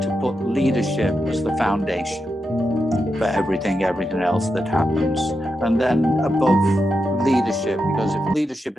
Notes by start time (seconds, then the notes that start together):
Already playing: G2 D4 G4 A#4 D5 G5
0.10 G5
0.26 A#4
0.41 G4
0.56 D5
0.61 D3
0.71 C5
0.80 D4
0.86 D5
1.01 D#2 D#5
1.17 G4
1.22 D#4
1.32 A#4
1.49 G5
1.66 A#4
1.82 D#5
1.97 G5
2.11 A#4
2.27 G4
2.44 D#5
2.50 A#2
2.60 D5
2.70 D#4
2.77 D#5
2.91 D2 F5
3.06 A4
3.21 D5
3.36 A5
3.52 D5
3.68 F5
3.83 A5
3.98 D5
4.13 A4
4.27 F5
4.31 A2
4.42 D#5
4.59 F5
4.72 D#2 G5
4.89 D#4 G4
5.01 C5
5.17 G5
5.29 C5
5.45 G5
5.61 C5
5.75 G4
5.90 D#3
6.04 G5
6.08 D#3
6.18 F5
6.29 D#4
6.34 G5
6.47 G2 A#5
6.63 G4
6.68 D4
6.77 D5
6.91 G5
7.05 D5
7.20 A#5
7.33 G5
7.49 D5
7.63 G4
7.79 A#5
7.83 D3
7.94 A5
8.05 D4
8.09 A#5
8.26 G2 A#5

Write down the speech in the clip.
to put leadership as the foundation for everything, everything else that happens. And then above leadership, because if leadership